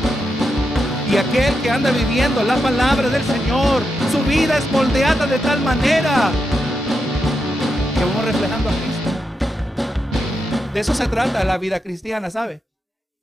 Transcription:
<<
  \new Staff \with { instrumentName = "Transistor combo organ" } { \time 4/4 \key a \mixolydian \tempo 4 = 166 <fis' a' d''>8 <fis' a' d''>8 <fis' a' d''>8 <fis' a' d''>8 <fis' a' d''>8 <fis' a' b'>8 <fis' a' d''>8 <fis' a' d''>8 | <fis' a' d''>8 <fis' a' d''>8 <fis' a' d''>8 <fis' a' d''>8 <fis' a' d''>8 <fis' a' d''>8 <fis' a' d''>8 <fis' a' d''>8 | <e' a' cis''>8 <e' a' cis''>8 <e' a' cis''>8 <e' a' cis''>8 <e' a' cis''>8 <e' a' cis''>8 <e' a' cis''>8 <e' a' cis''>8 | <e' a' cis''>8 <e' a' cis''>8 <e' a' cis''>8 <e' a' cis''>8 <e' a' cis''>8 <e' a' cis''>8 <e' a' cis''>8 <e' a' cis''>8 |
<fis' a' d''>8 <fis' a' d''>8 <fis' a' d''>8 <fis' a' d''>8 <fis' a' d''>8 <fis' a' d''>8 <fis' a' d''>8 <fis' a' d''>8 | <fis' a' d''>8 <fis' a' d''>8 <fis' a' d''>8 <fis' a' d''>8 <fis' a' cis''>8 <fis' a' d''>8 <fis' a' d''>8 <fis' a' d''>8 | r1 | r1 | }
  \new Staff \with { instrumentName = "Distorted electric guitar" } { \time 4/4 \key a \mixolydian <d a d'>8 <d a d'>8 <d a d'>8 <d a d'>8 <d a d'>8 <d a d'>8 <d a d'>8 <d a d'>8 | <d a d'>8 <d a d'>8 <d a d'>8 <d a d'>8 <d a d'>8 <d a d'>8 <d a d'>8 <d a d'>8 | <a, e a>8 <a, e a>8 <a, e a>8 <a, e a>8 <a, e a>8 <a, e a>8 <a, e a>8 <a, e a>8 | <a, e a>8 <a, e a>8 <a, e a>8 <a, e a>8 <a, e a>8 <a, e a>8 <a, e a>8 <a, e a>8 |
<d a d'>8 <d a d'>8 <d a d'>8 <d a d'>8 <d a d'>8 <d a d'>8 <d a d'>8 <d a d'>8 | <d a d'>8 <d a d'>8 <d a d'>8 <d a d'>8 <d a d'>8 <d a d'>8 <d a d'>8 <d a d'>8 | <a, e a>8 <a, e a>8 r2. | <a, e a>8 <a, e a>8 r2. | }
  \new Staff \with { instrumentName = "Picked electric bass" } { \clef bass \time 4/4 \key a \mixolydian d,8 fis,8 g,4 b,4 b,4 | d,8 fis,8 g,4 b,4 gis,,4 | a,,8 cis,8 d,4 fis,4 g,4 | a,,8 cis,8 d,4 fis,4 e,4 |
d,8 fis,8 g,4 b,4 b,4 | d,8 fis,8 g,4 b,4 g,,4 | a,,4 a,,4 a,,4 cis,8 cis,8 | g,,4 cis,4 cis,8 cis,8 cis,4 | }
  \new DrumStaff \with { instrumentName = "Drums" } \drummode { \time 4/4 <cymc bd sn>4 <cymc sn>8 bd8 <cymc bd sn>4 <cymc sn>8. bd16 | <cymc bd sn>4 <cymc sn>8 bd8 <cymc bd sn>4 <cymc sn>8. bd16 | <cymc bd sn>4 <cymc sn>8 bd8 <cymc bd sn>4 <cymc sn>8. bd16 | <cymc bd sn>4 <cymc sn>8 bd8 <cymc bd sn>4 <cymc sn>8. bd16 |
<cymc bd sn>4 <cymc sn>8 bd8 <cymc bd sn>4 <cymc sn>8. bd16 | <cymc bd sn>4 <cymc sn>8 bd8 <cymc bd sn>4 <cymc sn>8. bd16 | <cymc bd sn>4 <cymc sn>4 <cymc bd sn>8 bd8 <cymc sn>8 bd8 | <cymc bd sn>4 <cymc sn>4 <cymc bd sn>8 bd8 <cymc sn>8 bd8 | }
>>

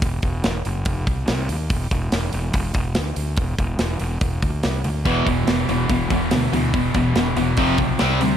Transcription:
<<
  \new Staff \with { instrumentName = "Distorted electric guitar" } { \clef bass \time 4/4 \key e \minor \tempo 4 = 143 r1 | r1 | r1 | <e, b, e>8 <e, b, e>8 <e, b, e>8 <e, b, e>8 <e, b, e>8 <e, b, e>8 <e, b, e>8 <e, b, e>8 |
<e, b, e>8 <e, b, e>8 <e, b, e>8 <e, b, e>8 <f, c f>8 <f, c f>8 <c g c'>8 <c g c'>8 | }
  \new Staff \with { instrumentName = "Overdriven electric guitar" } { \clef bass \time 4/4 \key e \minor r1 | r1 | r1 | <e, b, e>8 <e, b,>8 <e, b,>8 <e, b,>8 <e, b,>8 <e, b,>8 <e, b,>8 <e, b,>8 |
<e, b,>8 <e, b,>8 <e, b,>8 <e, b,>8 <f, c f>8 <f, c>8 <c g c'>8 <c g>8 | }
  \new Staff \with { instrumentName = "Overdriven electric guitar" } { \clef bass \time 4/4 \key e \minor r1 | r1 | r1 | <e, b, e>8 <e, b,>8 <e, b,>8 <e, b,>8 <e, b,>8 <e, b,>8 <e, b,>8 <e, b,>8 |
<e, b,>8 <e, b,>8 <e, b,>8 <e, b,>8 <f, c f>8 <f, c>8 <c g c'>8 <c g>8 | }
  \new Staff \with { instrumentName = "Fingered electric bass" } { \clef bass \time 4/4 \key e \minor e,,8 e,,8 e,,8 fis,,8 f,,8 c,8 c,8 ees,8 | e,,8 e,,8 e,,8 e,,8 e,,8 e,,8 d,8 d,8 | e,,8 e,,8 e,,8 e,,8 e,,8 d,8 c,8 d,8 | e,,8 e,,8 e,,8 e,,8 e,,8 e,,8 d,8 d,8 |
e,,8 e,,8 e,,8 e,,8 f,,8 b,,8 c,8 d,8 | }
  \new DrumStaff \with { instrumentName = "Drums" } \drummode { \time 4/4 <hho bd>8 <hho bd>8 <hho sn>8 hho8 <hho bd>8 <hho bd>8 <hho sn>8 hho8 | <hho bd>8 <hho bd>8 <hho sn>8 hho8 <hho bd>8 <hho bd>8 <hho sn>8 hho8 | <hho bd>8 <hho bd>8 <hho sn>8 hho8 <hho bd>8 <hho bd>8 <hho sn>8 hho8 | <hho bd>8 <hho bd>8 <hho sn>8 hho8 <hho bd>8 <hho bd>8 <hho sn>8 hho8 |
<hho bd>8 <hho bd>8 <hho sn>8 hho8 <hho bd>8 <hho bd>8 <hho sn>8 hho8 | }
>>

